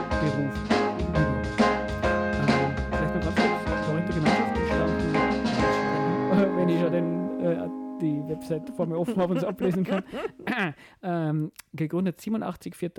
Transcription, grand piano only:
Already playing: G#4
0.10 G#3 D#4 C5
0.69 G#3 D#4 F4
1.13 G#3 D#4 C5
1.58 G#3 D#4 C5
2.02 G#3 F4 C5
2.47 G#3 F4 C5
2.91 G#3 F4 C5
3.36 G#3 F4 C5
3.65 G#3 D#4 B4
3.72 C5
4.25 G#3 D#4 C5
4.69 G#3 D#4 C5
5.14 G#3 D#4 B4
5.21 C5
5.55 G#3 D#4
5.62 C5

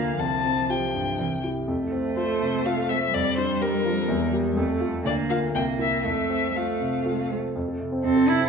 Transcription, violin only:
Already playing: F5
0.20 A5
0.70 G5
2.18 C5
2.66 F5
2.89 E5
3.14 D5
3.37 C5
3.62 A#4
5.06 D5
5.30 F5
5.55 G5
5.81 E5
6.05 E5
6.56 F5
8.05 A4

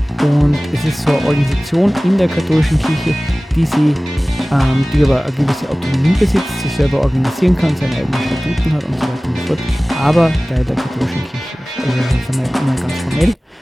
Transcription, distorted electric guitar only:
0.53 D4
0.75 D4
0.85 G#3
1.07 D#4
1.20 D#4
1.52 A#3
2.30 D4
2.52 D4
2.63 G#3
2.85 D#4
2.97 D#4
3.29 A#3
4.07 D4
4.29 D4
4.39 G#3
4.61 D#4
4.73 D#4
5.05 A#3
5.83 D4
6.05 D4
6.15 G#3
6.38 D#4
6.49 D#4
6.82 A#3
7.60 D4
7.81 D4
7.92 G#3
8.14 D#4
8.26 D#4
8.58 A#3
9.36 D4
9.58 D4
9.68 G#3
9.91 D#4
10.02 D#4
10.35 A#3
11.12 D4
11.34 D4
11.45 G#3
11.66 D#4
11.78 D#4
12.11 A#3
12.89 D4
13.11 D4
13.21 G#3

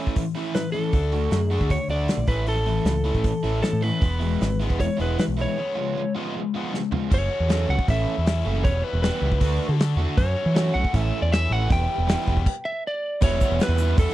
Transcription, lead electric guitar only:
0.55 B4
0.72 A4
1.40 G#4
1.71 C#5
1.90 D5
2.28 B4
2.48 A4
3.63 A4
3.82 B4
4.80 C#5
5.01 B4
5.19 B4
5.41 C#5
7.14 C#5
7.70 F#5
7.90 E5
8.64 C#5
8.84 B4
9.03 B4
10.17 C#5
10.74 F#5
10.96 E5
11.22 D5
11.32 E5
11.52 F#5
11.72 G5
12.65 E5
12.87 D5
13.23 C#5
13.63 B4
13.99 A4

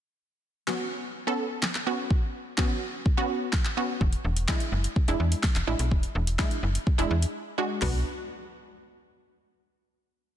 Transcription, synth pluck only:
0.67 B3 C#4 F#4
1.27 B3 C#4 A4
1.87 B3 C#4 F#4
2.58 B3 C#4 F#4
3.17 B3 C#4 F#4
3.77 B3 C#4 F#4
4.49 G#3 D4 E4
5.08 G#3 D4 E4
5.67 G#3 D4 E4
6.39 G#3 D4 E4
6.98 G#3 D4 E4
7.58 G#3 D4 F#4
7.82 B3 D4 F#4

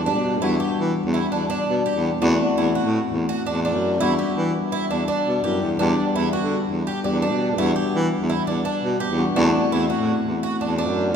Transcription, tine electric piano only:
0.08 G3 B3 D4 G4
0.43 G3 B3 D4 F#4
2.22 A3 C4 E4 F#4
4.01 G3 B3 D4 F#4
5.45 G3 B3 D4 E4
5.81 G3 B3 D4 G4
7.05 G3 B3 D4 G4
7.59 G3 B3 D4 F#4
9.19 G3 B3 D4 F#4
9.36 A3 C4 E4 F#4

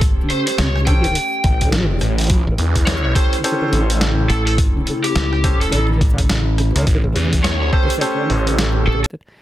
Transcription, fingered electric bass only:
Already playing: A1
0.59 C#2
2.47 A1
4.30 A1
5.15 C#2
5.73 A1
6.29 A1
6.75 C#2
7.04 A1
8.87 A1

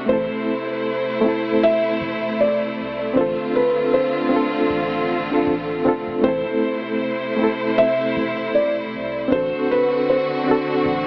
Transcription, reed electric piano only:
0.06 A3 C4
0.10 E4 A4
1.21 A3 C4
1.26 E4 A4
3.13 C4 D4
3.18 F4 A4
4.29 C4 D4
4.33 F4 A4
5.30 C4 D4 F4 A4
5.85 C4 D4 F4 A4
6.21 A3 C4
6.26 E4 A4
7.37 A3 C4
7.41 E4 A4
9.28 C4 D4
9.33 F#4 A4
10.44 C4 D4
10.48 F#4 A4

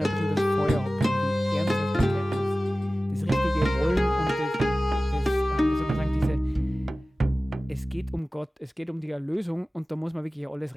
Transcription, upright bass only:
Already playing: G2
0.69 G2
1.99 G2
3.30 C2
3.95 C2
4.59 C2
5.90 C2
6.55 C2
7.21 C2

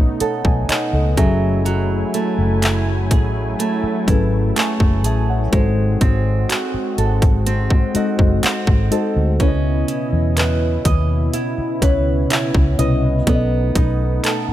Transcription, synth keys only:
0.21 C#5 F#5
0.45 D#5 G#5
0.69 C#5 D#5 F#5
0.94 A4 D#5
1.17 F#3 C#4 G#4 A4 E5 G#5
4.07 F#3 C#4 G#4 A4 B4
4.57 G#5 C#6
5.05 E5 A5
5.29 C#5 F#5
5.52 G#3 D#4 F#4 A4 C5
7.94 G#3 D#4 F#4 A4 D#5
8.43 F#5
8.91 G#3 D#4 F#4 A4 C5 D#5
9.39 C#3 C#4 E4 B4 C#5
9.48 D#5
11.81 C#3 C#4 E4 B4 C#5
12.78 B2 C#4 E4 B4 D#5
13.26 B2 B3 C#4 A4 D5
13.35 D#5

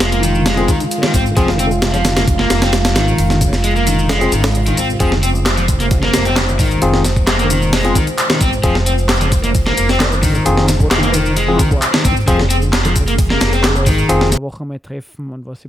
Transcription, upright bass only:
Already playing: F1
1.14 G#1
1.37 F1
2.50 F1
2.95 G#1
3.18 F1
4.32 G#1
4.78 G#1
5.00 F1
6.14 F1
6.59 G#1
6.82 F1
8.41 G#1
8.64 F1
9.78 F1
10.23 G#1
10.46 F1
12.05 G#1
12.28 F1
13.41 F1
13.87 G#1
14.09 F1

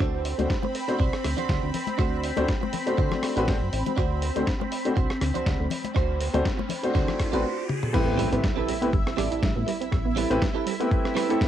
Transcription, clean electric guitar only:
0.00 D4 F#4 C5
0.63 muted clean electric guitar stroke
0.74 muted clean electric guitar stroke
0.99 D4 F#4 C5
1.23 muted clean electric guitar stroke
1.37 D4 F#4 C5
1.98 D4 F#4 C5
2.61 muted clean electric guitar stroke
2.73 muted clean electric guitar stroke
2.97 D4 F#4 C5
3.22 muted clean electric guitar stroke
3.36 D4 F#4 C5
3.96 D4 F#4 C5
4.60 muted clean electric guitar stroke
4.71 muted clean electric guitar stroke
4.96 D4 F#4 C5
5.21 muted clean electric guitar stroke
5.34 D4 F#4 C5
5.95 D4 F#4 C5
6.57 muted clean electric guitar stroke
6.69 muted clean electric guitar stroke
6.94 D4 F#4 C5
7.19 muted clean electric guitar stroke
7.32 D4 F#4 C5
8.18 C4 G4 A4 B4
8.43 muted clean electric guitar stroke
8.56 C4 G4 A4 B4
8.92 muted clean electric guitar stroke
9.17 C4 G4 A4 D5
9.67 muted clean electric guitar stroke
9.80 muted clean electric guitar stroke
10.16 C4 G4 A4 B4
10.54 C4 G4 A4 B4
10.90 muted clean electric guitar stroke
11.15 C4 G4 A4 B4

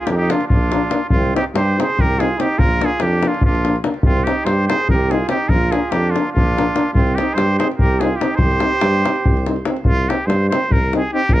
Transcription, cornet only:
0.06 G4
0.11 G4
0.17 G4
0.31 F4
0.48 F4
1.09 F4
1.36 G4
1.57 C5
1.81 C5
2.01 A#4
2.20 G#4
2.41 G4
2.59 A#4
2.85 G#4
3.02 G4
3.28 F4
3.45 F4
4.04 F4
4.24 G4
4.45 C5
4.68 C5
4.90 A#4
5.11 G#4
5.29 G4
5.49 A#4
5.71 G#4
5.91 G4
6.10 F4
6.32 F4
6.93 F4
7.15 G4
7.34 C5
7.59 C5
7.79 A#4
8.00 G#4
8.16 G4
8.36 C5
9.87 F4
10.09 G4
10.26 C5
10.49 C5
10.72 A#4
10.96 G#4
11.13 G4
11.33 A#4

